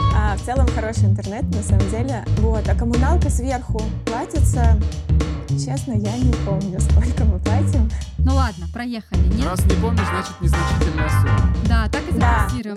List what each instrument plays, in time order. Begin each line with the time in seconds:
0.00 fingered electric bass G#1, snare
0.11 fingered electric bass A#1, kick, closed hi-hat
0.27 snare
0.38 muted fingered electric bass stroke, closed hi-hat
0.56 fingered electric bass A#2, kick
0.67 snare, closed hi-hat
0.86 muted fingered electric bass stroke
0.95 fingered electric bass G#2, closed hi-hat
1.24 muted fingered electric bass stroke, closed hi-hat
1.42 fingered electric bass F2
1.53 snare, closed hi-hat
1.69 fingered electric bass G#2, kick
1.80 snare, closed hi-hat
1.99 fingered electric bass A#2
2.08 closed hi-hat
2.26 fingered electric bass G#1, snare
2.37 fingered electric bass A#1, kick, closed hi-hat
2.54 snare
2.65 fingered electric bass A#1, kick, closed hi-hat
2.94 fingered electric bass D2, snare, closed hi-hat
3.22 kick, closed hi-hat
3.51 muted fingered electric bass stroke, closed hi-hat
3.69 fingered electric bass A#1
3.79 snare, closed hi-hat
4.07 snare, closed hi-hat
4.35 fingered electric bass G#1, kick, closed hi-hat
4.53 fingered electric bass D2, snare
4.64 fingered electric bass D#2, kick, closed hi-hat
4.81 snare
4.92 muted fingered electric bass stroke, closed hi-hat
5.09 fingered electric bass D#3, kick
5.20 snare, closed hi-hat
5.38 muted fingered electric bass stroke
5.48 fingered electric bass C#3, closed hi-hat
5.77 muted fingered electric bass stroke, closed hi-hat
5.95 fingered electric bass A#2
6.05 snare, open hi-hat
6.22 fingered electric bass C#3, kick
6.33 snare, closed hi-hat
6.50 fingered electric bass D#3
6.61 closed hi-hat
6.78 fingered electric bass C#2, snare
6.90 fingered electric bass D#2, kick, closed hi-hat
7.07 snare
7.17 fingered electric bass D#2, kick, closed hi-hat
7.46 fingered electric bass G2, snare, closed hi-hat
7.73 kick, closed hi-hat
7.90 closed hi-hat
8.01 muted fingered electric bass stroke, closed hi-hat
8.19 fingered electric bass D#2
8.29 open hi-hat
9.14 fingered electric bass A#1, kick, closed hi-hat
9.31 snare
9.42 closed hi-hat
9.59 kick
9.70 fingered electric bass F2, snare, closed hi-hat
9.97 clean electric guitar G#3 C4 D4 A#4, closed hi-hat
10.26 closed hi-hat
10.43 fingered electric bass C#2
10.53 clean electric guitar G#3 C4 D4 A#4, snare, open hi-hat
10.71 fingered electric bass D2, kick
10.81 snare, closed hi-hat
10.98 fingered electric bass A#1, clean electric guitar G#3 C4 D4 C5
11.09 fingered electric bass G1, closed hi-hat
11.26 fingered electric bass G#1, clean electric guitar G#3 C4 D4 A#4, snare
11.38 fingered electric bass A#1, kick, closed hi-hat
11.54 snare
11.65 kick, closed hi-hat
11.93 snare, closed hi-hat
12.11 fingered electric bass F2
12.21 clean electric guitar G#3 C4 D4 A#4, kick, closed hi-hat
12.38 fingered electric bass A#1
12.49 closed hi-hat